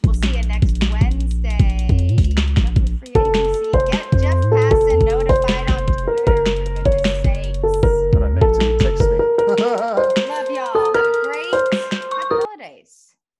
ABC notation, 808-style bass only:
X:1
M:4/4
L:1/16
Q:1/4=154
K:Gblyd
V:1 name="808-style bass" clef=bass
B,,,6 B,,,4 B,,,6 | B,,,3 F,,2 B,, D,,4 B,,,2 B,,,2 z2 | F,,,3 G,,, z2 F,,,2 z2 F,,3 =A,,3 | F,,,2 F,, F,,,3 F,,,4 F,,,2 F,,,2 z2 |
G,,,6 G,,,4 G,,,6 | G,,,3 D,,2 G,, B,,,4 G,,,2 G,,,2 z2 | z16 | z16 |]